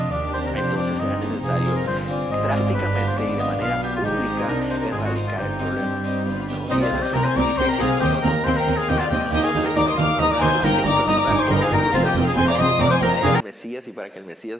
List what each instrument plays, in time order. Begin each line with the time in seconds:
Already playing: double bass section F1, cello section F2, viola section D4, violin section F4 D5, oboe D#5
0.11 double bass section D#2, cello section D#2, harpsichord D#2, violin section G4 G5, oboe D5
0.33 harpsichord C4 G4, oboe C5
0.46 oboe A#4
0.55 double bass section F1, cello section F2, harpsichord F2, violin section G4 G5, oboe C5
0.77 harpsichord C4 G4, oboe D5
0.98 double bass section G1, harpsichord G2, cello section G2, viola section C4, violin section D#4, oboe D#5
1.20 viola section A#3, harpsichord C4 G4
1.42 double bass section F1, cello section F2, harpsichord F2, viola section C4, oboe G#4, violin section G#5
1.64 harpsichord C4 D4 F4
1.76 oboe A#4
1.85 double bass section G1, harpsichord G2, cello section G2, violin section F4 G#5, oboe C5
2.07 harpsichord C4 D4 F4, oboe D5
2.29 double bass section G#1, harpsichord G#2, cello section G#2, viola section C4, violin section F4, oboe D#5
2.51 harpsichord C4 D4 F4, oboe D5
2.72 double bass section G1, cello section G2, harpsichord G2, viola section D4, violin section G4 G5, oboe B4
2.95 harpsichord B3 D4 F4
3.07 oboe C5
3.16 double bass section G#1, cello section G#2, harpsichord G#2, viola section B3, violin section D4 F5, oboe D5
3.39 harpsichord B3 D4 F4, oboe D#5
3.60 double bass section B1, cello section B2, harpsichord B2, oboe F5
3.82 harpsichord B3 D4 F4, oboe G4
3.96 oboe F4
4.03 double bass section G#1, cello section G#2, harpsichord G#2 G#3, viola section D#4, violin section D#4 D#5, oboe G4
4.26 harpsichord C4 D#4
4.38 oboe G#4
4.47 double bass section C2, harpsichord C3, cello section C3, viola section D4, oboe A#4
4.70 harpsichord C4 D#4, oboe C5
4.81 oboe A#4
4.91 double bass section G#1, cello section G#2, harpsichord G#2 G#3, viola section C4, violin section F4 D#5, oboe G#4
5.04 oboe F#4
5.15 harpsichord C4 D#4
5.27 oboe F4
5.36 double bass section G1, cello section G2, harpsichord G2, viola section C4, violin section D#4 G5, oboe G4
5.59 harpsichord C4 D#4 G4
5.80 double bass section G2, cello section G3, harpsichord G3, violin section D4
6.04 harpsichord C4 D#4 G4
6.16 violin section D#4
6.25 double bass section G1, cello section G2, harpsichord G2, viola section B3, violin section F4 B5
6.48 harpsichord B3 D4 G4, violin section G4
6.66 double bass section C2, cello section C3, harpsichord C4 D#4 G4
6.70 harpsichord C3, viola section C4, oboe D#4, violin section C5 D#5
6.81 oboe F4, violin section D5 F5
6.92 double bass section C2, cello section C3, harpsichord C3, viola section C4
7.02 oboe G4, violin section D#5 G5
7.13 double bass section C2, cello section C3, harpsichord C3, viola section C4, oboe A#4, violin section G5 A#5
7.24 oboe C5, violin section G#5 C6
7.36 double bass section C2, cello section C3, harpsichord C3, viola section C4, oboe D5, violin section A#5 D6
7.58 double bass section C2, cello section C3, harpsichord C3, viola section C4, oboe C5, violin section G5 C6
7.68 oboe A#4, violin section G5 A#5
7.80 double bass section C2, harpsichord C3, cello section C3, viola section C4, oboe G#4, violin section F5 G#5
7.98 harpsichord C4 D#4 G4, viola section C4, oboe G4
8.02 harpsichord D#2, cello section D#2, double bass section D#2, violin section D#5 G5
8.22 double bass section D#2, harpsichord D#2, cello section D#2, viola section C4, oboe A#4, violin section A#5
8.26 violin section G5
8.44 harpsichord D#2, cello section D#2, double bass section D#2, viola section C4, oboe C5, violin section G5 C6
8.56 oboe A#4, violin section G5 A#5
8.67 cello section D#2, double bass section D#2, harpsichord D#2, viola section C4
8.76 oboe G#4, violin section F5
8.81 violin section G#5
8.89 cello section D#2, double bass section D#2, harpsichord D#2, viola section C4, oboe G4, violin section D#5 G5
8.98 oboe F4, violin section D5 F5
9.10 double bass section D#2, cello section D#2, harpsichord D#2, viola section C4, oboe G4, violin section D#5 G5
9.30 double bass section D#2, cello section D#2, harpsichord A#3 D#4 G4, viola section D#4, oboe G4, violin section G5
9.34 harpsichord D#2, violin section D#5
9.42 oboe G#4, violin section F5 G#5
9.54 double bass section D#2, cello section D#2, harpsichord D#2, viola section D#4
9.65 oboe A#4, violin section G5 A#5
9.76 double bass section D#2, cello section D#2, harpsichord D#2, viola section D#4, oboe D5, violin section A#5 D6
9.87 oboe D#5, violin section C6 D#6
9.97 double bass section D#2, harpsichord D#2, cello section D#2, viola section D#4, oboe F5, violin section D6 F6
10.20 double bass section D#2, cello section D#2, harpsichord D#2, viola section D#4, oboe D#5, violin section A#5 D#6
10.31 oboe D5, violin section A#5 D6
10.41 double bass section D#2, cello section D#2, harpsichord D#2, viola section D#4, oboe C5, violin section G#5 C6
10.60 double bass section G1, cello section G2, harpsichord A#3 D#4 G4, viola section D#4, violin section G5
10.64 harpsichord G2, oboe A#4, violin section A#5
10.85 double bass section G1, cello section G2, harpsichord G2, viola section D#4, oboe D5, violin section A#5 D6
11.06 double bass section G1, cello section G2, harpsichord G2, viola section D#4, oboe D#5, violin section A#5 D#6
11.17 oboe D5, violin section A#5 D6
11.28 double bass section G1, cello section G2, harpsichord G2, viola section D#4
11.39 oboe C5, violin section G#5 C6
11.49 double bass section G1, cello section G2, harpsichord G2, viola section D#4, oboe A#4, violin section G5 A#5
11.62 oboe G#4, violin section F5 G#5
11.71 double bass section G1, cello section G2, harpsichord G2, viola section D#4, oboe A#4, violin section G5 A#5
11.90 double bass section F1, cello section F2, harpsichord C4 F4 G#4, viola section C4, oboe F4, violin section C5 F5
11.94 harpsichord F2
12.04 oboe G4, violin section D#5 G5
12.15 double bass section F1, cello section F2, harpsichord F2, viola section C4
12.26 oboe G#4, violin section F5 G#5
12.36 double bass section F1, cello section F2, harpsichord F2, viola section C4, oboe C5, violin section G#5 C6
12.47 oboe D5, violin section A#5 D6
12.58 double bass section F1, cello section F2, harpsichord F2, viola section C4, oboe D#5, violin section C6 D#6
12.80 double bass section F1, cello section F2, harpsichord F2, viola section C4, oboe D5, violin section A#5 D6
12.90 oboe C5, violin section G#5 C6
13.01 double bass section F1, cello section F2, harpsichord F2, viola section C4, oboe A#4, violin section G5 A#5
13.21 double bass section F1, cello section F2, harpsichord D4 F4 G#4, viola section D4, oboe G#4, violin section F5
13.25 harpsichord F2, violin section G#5
13.34 oboe A#4, violin section G5